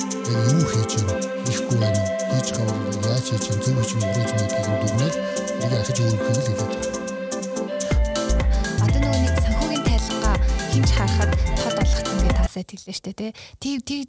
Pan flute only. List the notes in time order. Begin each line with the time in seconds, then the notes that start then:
0.11 A4
1.08 C5
1.57 C5
1.81 E5
4.01 E5
4.99 D5
5.61 E5
5.69 D5
5.78 C5
5.88 D5
5.97 C5
6.69 C5
7.67 D5
8.89 E5
9.87 C5
10.11 C5
11.51 E5
11.57 D5
12.23 G5
12.30 E5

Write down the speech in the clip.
Яг юу хийж ийн хийхгүй байна уу? Хийж байгаа бол яг яаж хийж чинь зөв хийж чинь буруу хийж чинь гэдгийг нь дүгнээл тэрийг ахиж өөрөхийг л хэлээд байгаа. Одоо нөгөө нэг санхүүгийн тайлангаа хинч харахад тод болгоцсон гэж таасаа хэллээ дээ тий.